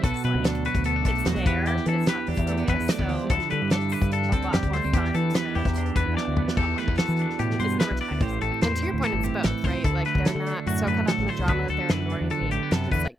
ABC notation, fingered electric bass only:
X:1
M:4/4
L:1/16
Q:1/4=147
K:Em
V:1 name="Fingered electric bass" clef=bass
B,,, z B,, D,,4 D,,3 B,,,2 E,, B,,, E,,2- | E,,2 E,2 z2 E,, E,,3 E,, E,, z D,,2 z | D,, z D, G,,4 G,,3 D,,2 F,, D,,2 D,, | E,,2 E,2 z2 E,, E,,3 E,, E,, z D,,2 z |
E,,2 z E,, z E,2 z A,,2 G,,2 z B,,, z D,, | A,,,2 A,,, z E,,3 D,, z G,,,2 z A,,, z ^C,, z | D,,2 z D,, z D,2 z F,,2 F,,2 z A,,, z C,, | D,,2 D,, z F,,3 E,, z A,,,2 z F,,2 E,,2 |]